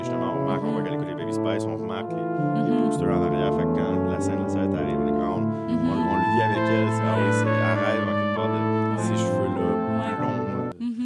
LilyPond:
<<
  \new Staff \with { instrumentName = "Trumpet" } { \time 3/4 \key d \minor \tempo 4 = 101 r2. | r2. | r2. | r4 a''4 c''8 a'8 |
b'8 cis''8 d''8 d''8 a'4 | c''4 a'2 | }
  \new Staff \with { instrumentName = "Flugelhorn" } { \time 3/4 \key d \minor e'4 d'4 e'8 r8 | f'2 f'4 | cis'2 f'4 | e'2 e'4 |
d'4. r8 e'4 | c'2 d'4 | }
  \new Staff \with { instrumentName = "Trombone" } { \clef bass \time 3/4 \key d \minor b,8 cis8 d8 d8 a,4 | a8 e8 f8 a8 a4~ | a4 g4 a4 | r2. |
r2. | f4 a4 d8 b,8 | }
  \new Staff \with { instrumentName = "Tuba" } { \clef bass \time 3/4 \key d \minor r2. | r4 d4 f,8 d,8 | e,8 fis,8 g,8 g,8 d,4 | a,8 e,8 f,8 a,8 a,4~ |
a,4 gis,4 a,4 | a,8 g,8 f,8 a,8 b,8 g,8 | }
>>